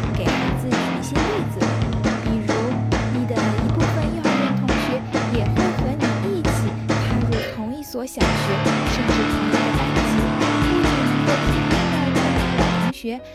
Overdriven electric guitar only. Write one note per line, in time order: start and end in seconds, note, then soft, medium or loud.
0.05 0.25 D2 medium
0.05 0.26 A2 medium
0.28 0.48 F2 medium
0.28 0.48 C3 loud
0.28 0.49 F3 loud
0.50 0.70 F2 medium
0.50 0.70 C3 medium
0.73 0.93 F2 medium
0.73 0.93 C3 loud
0.73 0.94 F3 medium
0.96 1.15 F2 medium
0.96 1.15 C3 medium
1.16 1.37 D2 medium
1.16 1.37 A2 medium
1.16 1.37 D3 medium
1.39 1.59 D2 medium
1.39 1.58 A2 medium
1.62 1.81 D2 medium
1.62 1.81 A2 medium
1.84 2.03 D2 medium
1.84 2.03 A2 medium
2.05 2.25 D2 medium
2.05 2.25 A2 medium
2.27 2.47 D2 medium
2.27 2.47 A2 medium
2.49 2.69 D2 medium
2.49 2.69 A2 medium
2.71 2.91 D2 medium
2.71 2.91 A2 medium
2.93 3.13 D2 medium
2.93 3.13 A2 medium
3.15 3.35 D2 medium
3.15 3.35 A2 medium
3.37 3.57 D2 medium
3.37 3.57 A2 medium
3.59 3.79 D2 medium
3.59 3.79 A2 medium
3.81 4.01 D2 medium
3.81 4.01 A2 medium
4.03 4.23 D2 medium
4.03 4.24 A2 medium
4.26 4.47 C3 medium
4.26 4.47 G3 medium
4.26 4.48 C4 loud
4.48 4.68 C3 medium
4.48 4.68 G3 medium
4.69 4.91 D2 medium
4.69 4.91 A2 medium
4.69 4.91 D3 loud
4.92 5.11 D2 medium
4.92 5.12 A2 medium
5.12 5.33 D2 medium
5.12 5.33 A2 medium
5.35 5.55 D2 medium
5.35 5.55 A2 medium
5.57 5.77 D2 medium
5.57 5.78 A2 medium
5.79 5.99 D2 medium
5.79 6.00 A2 medium
6.00 6.21 D2 medium
6.00 6.21 A2 medium
6.23 6.44 D2 medium
6.23 6.44 A2 medium
6.45 6.65 D2 medium
6.45 6.66 A2 medium
6.67 6.87 D2 medium
6.67 6.88 A2 medium
6.89 7.10 D2 medium
6.89 7.10 A2 medium
7.11 7.32 D2 medium
7.11 7.32 A2 medium
8.20 8.65 D2 medium
8.20 8.65 A2 medium
8.20 8.66 D3 loud
8.65 8.87 D2 medium
8.65 8.87 A2 medium
8.65 8.89 D3 medium
8.88 9.09 D2 medium
8.88 9.10 A2 loud
8.88 9.11 D3 loud
9.11 9.52 D2 loud
9.11 9.54 A2 loud
9.11 9.54 D3 loud
9.53 9.74 D2 medium
9.53 9.75 A2 medium
9.53 9.76 D3 medium
9.76 9.95 D2 medium
9.76 9.96 A2 medium
9.76 9.97 D3 loud
9.96 10.39 D2 medium
9.96 10.40 A2 medium
9.96 10.41 D3 medium
10.40 10.61 D2 medium
10.40 10.62 A2 medium
10.40 10.62 D3 medium
10.63 10.84 D2 loud
10.63 10.84 A2 medium
10.63 10.85 D3 loud
10.85 11.26 D2 loud
10.85 11.27 A2 loud
10.85 11.28 D3 loud
11.28 11.50 D2 medium
11.28 11.51 A2 medium
11.28 11.51 D3 loud
11.51 11.71 D2 loud
11.51 11.71 A2 medium
11.51 11.71 D3 loud
11.73 12.15 F2 medium
11.73 12.15 C3 medium
11.73 12.16 F3 loud
12.15 12.37 F2 medium
12.15 12.37 C3 medium
12.15 12.39 F3 medium
12.37 12.58 F2 medium
12.37 12.59 C3 loud
12.37 12.60 F3 loud
12.59 12.92 F2 loud
12.59 12.92 C3 loud
12.59 12.92 F3 loud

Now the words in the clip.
给孩子举一些例子，比如你的一部分幼儿园同学也会和你一起踏入同一所小学，甚至同一个班级，不仅能够天天的见到老同学，